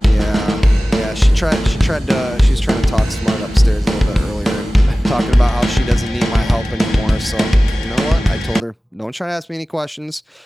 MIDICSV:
0, 0, Header, 1, 2, 480
1, 0, Start_track
1, 0, Tempo, 293399
1, 1047, Time_signature, 4, 2, 24, 8
1, 14071, End_track
2, 0, Start_track
2, 0, Title_t, "Drums"
2, 73, Note_on_c, 9, 36, 116
2, 77, Note_on_c, 9, 38, 69
2, 236, Note_off_c, 9, 36, 0
2, 240, Note_off_c, 9, 38, 0
2, 317, Note_on_c, 9, 38, 75
2, 481, Note_off_c, 9, 38, 0
2, 560, Note_on_c, 9, 38, 108
2, 724, Note_off_c, 9, 38, 0
2, 789, Note_on_c, 9, 38, 99
2, 952, Note_off_c, 9, 38, 0
2, 1035, Note_on_c, 9, 36, 107
2, 1037, Note_on_c, 9, 49, 103
2, 1198, Note_off_c, 9, 36, 0
2, 1200, Note_off_c, 9, 49, 0
2, 1505, Note_on_c, 9, 46, 63
2, 1513, Note_on_c, 9, 38, 119
2, 1668, Note_off_c, 9, 46, 0
2, 1676, Note_off_c, 9, 38, 0
2, 1998, Note_on_c, 9, 36, 113
2, 2001, Note_on_c, 9, 46, 60
2, 2162, Note_off_c, 9, 36, 0
2, 2165, Note_off_c, 9, 46, 0
2, 2480, Note_on_c, 9, 46, 69
2, 2488, Note_on_c, 9, 38, 124
2, 2643, Note_off_c, 9, 46, 0
2, 2651, Note_off_c, 9, 38, 0
2, 2718, Note_on_c, 9, 36, 86
2, 2881, Note_off_c, 9, 36, 0
2, 2954, Note_on_c, 9, 46, 64
2, 2957, Note_on_c, 9, 36, 104
2, 3118, Note_off_c, 9, 46, 0
2, 3120, Note_off_c, 9, 36, 0
2, 3433, Note_on_c, 9, 46, 79
2, 3441, Note_on_c, 9, 38, 123
2, 3596, Note_off_c, 9, 46, 0
2, 3604, Note_off_c, 9, 38, 0
2, 3912, Note_on_c, 9, 46, 75
2, 3918, Note_on_c, 9, 36, 111
2, 4076, Note_off_c, 9, 46, 0
2, 4082, Note_off_c, 9, 36, 0
2, 4397, Note_on_c, 9, 46, 73
2, 4405, Note_on_c, 9, 38, 127
2, 4561, Note_off_c, 9, 46, 0
2, 4569, Note_off_c, 9, 38, 0
2, 4641, Note_on_c, 9, 36, 87
2, 4805, Note_off_c, 9, 36, 0
2, 4876, Note_on_c, 9, 49, 110
2, 4880, Note_on_c, 9, 36, 104
2, 5040, Note_off_c, 9, 49, 0
2, 5044, Note_off_c, 9, 36, 0
2, 5357, Note_on_c, 9, 46, 72
2, 5365, Note_on_c, 9, 38, 121
2, 5520, Note_off_c, 9, 46, 0
2, 5529, Note_off_c, 9, 38, 0
2, 5836, Note_on_c, 9, 46, 60
2, 5837, Note_on_c, 9, 36, 113
2, 5999, Note_off_c, 9, 46, 0
2, 6001, Note_off_c, 9, 36, 0
2, 6328, Note_on_c, 9, 46, 67
2, 6336, Note_on_c, 9, 38, 125
2, 6491, Note_off_c, 9, 46, 0
2, 6500, Note_off_c, 9, 38, 0
2, 6564, Note_on_c, 9, 36, 87
2, 6728, Note_off_c, 9, 36, 0
2, 6808, Note_on_c, 9, 36, 101
2, 6811, Note_on_c, 9, 46, 70
2, 6972, Note_off_c, 9, 36, 0
2, 6975, Note_off_c, 9, 46, 0
2, 7290, Note_on_c, 9, 46, 67
2, 7298, Note_on_c, 9, 38, 116
2, 7453, Note_off_c, 9, 46, 0
2, 7462, Note_off_c, 9, 38, 0
2, 7770, Note_on_c, 9, 36, 106
2, 7785, Note_on_c, 9, 38, 68
2, 7934, Note_off_c, 9, 36, 0
2, 7948, Note_off_c, 9, 38, 0
2, 8263, Note_on_c, 9, 38, 104
2, 8426, Note_off_c, 9, 38, 0
2, 8492, Note_on_c, 9, 38, 98
2, 8656, Note_off_c, 9, 38, 0
2, 8724, Note_on_c, 9, 57, 90
2, 8725, Note_on_c, 9, 36, 112
2, 8888, Note_off_c, 9, 57, 0
2, 8889, Note_off_c, 9, 36, 0
2, 8972, Note_on_c, 9, 57, 65
2, 9136, Note_off_c, 9, 57, 0
2, 9198, Note_on_c, 9, 57, 90
2, 9207, Note_on_c, 9, 38, 115
2, 9362, Note_off_c, 9, 57, 0
2, 9370, Note_off_c, 9, 38, 0
2, 9439, Note_on_c, 9, 36, 83
2, 9439, Note_on_c, 9, 57, 55
2, 9602, Note_off_c, 9, 36, 0
2, 9603, Note_off_c, 9, 57, 0
2, 9676, Note_on_c, 9, 36, 96
2, 9676, Note_on_c, 9, 57, 86
2, 9839, Note_off_c, 9, 36, 0
2, 9840, Note_off_c, 9, 57, 0
2, 9919, Note_on_c, 9, 57, 62
2, 10082, Note_off_c, 9, 57, 0
2, 10161, Note_on_c, 9, 57, 95
2, 10169, Note_on_c, 9, 38, 127
2, 10325, Note_off_c, 9, 57, 0
2, 10333, Note_off_c, 9, 38, 0
2, 10393, Note_on_c, 9, 36, 86
2, 10394, Note_on_c, 9, 57, 64
2, 10557, Note_off_c, 9, 36, 0
2, 10557, Note_off_c, 9, 57, 0
2, 10631, Note_on_c, 9, 57, 81
2, 10632, Note_on_c, 9, 36, 98
2, 10795, Note_off_c, 9, 36, 0
2, 10795, Note_off_c, 9, 57, 0
2, 10878, Note_on_c, 9, 57, 64
2, 11042, Note_off_c, 9, 57, 0
2, 11120, Note_on_c, 9, 57, 94
2, 11129, Note_on_c, 9, 38, 121
2, 11284, Note_off_c, 9, 57, 0
2, 11292, Note_off_c, 9, 38, 0
2, 11357, Note_on_c, 9, 36, 86
2, 11364, Note_on_c, 9, 57, 63
2, 11521, Note_off_c, 9, 36, 0
2, 11528, Note_off_c, 9, 57, 0
2, 11599, Note_on_c, 9, 36, 99
2, 11602, Note_on_c, 9, 57, 80
2, 11763, Note_off_c, 9, 36, 0
2, 11766, Note_off_c, 9, 57, 0
2, 11845, Note_on_c, 9, 57, 76
2, 12008, Note_off_c, 9, 57, 0
2, 12089, Note_on_c, 9, 57, 100
2, 12097, Note_on_c, 9, 38, 127
2, 12253, Note_off_c, 9, 57, 0
2, 12261, Note_off_c, 9, 38, 0
2, 12322, Note_on_c, 9, 36, 110
2, 12334, Note_on_c, 9, 57, 69
2, 12485, Note_off_c, 9, 36, 0
2, 12497, Note_off_c, 9, 57, 0
2, 12566, Note_on_c, 9, 57, 93
2, 12729, Note_off_c, 9, 57, 0
2, 12807, Note_on_c, 9, 57, 72
2, 12970, Note_off_c, 9, 57, 0
2, 13046, Note_on_c, 9, 57, 92
2, 13054, Note_on_c, 9, 38, 127
2, 13209, Note_off_c, 9, 57, 0
2, 13218, Note_off_c, 9, 38, 0
2, 13276, Note_on_c, 9, 36, 89
2, 13280, Note_on_c, 9, 57, 58
2, 13439, Note_off_c, 9, 36, 0
2, 13443, Note_off_c, 9, 57, 0
2, 13514, Note_on_c, 9, 36, 98
2, 13523, Note_on_c, 9, 57, 85
2, 13678, Note_off_c, 9, 36, 0
2, 13686, Note_off_c, 9, 57, 0
2, 13761, Note_on_c, 9, 57, 66
2, 13924, Note_off_c, 9, 57, 0
2, 13988, Note_on_c, 9, 57, 96
2, 13996, Note_on_c, 9, 38, 121
2, 14071, Note_off_c, 9, 38, 0
2, 14071, Note_off_c, 9, 57, 0
2, 14071, End_track
0, 0, End_of_file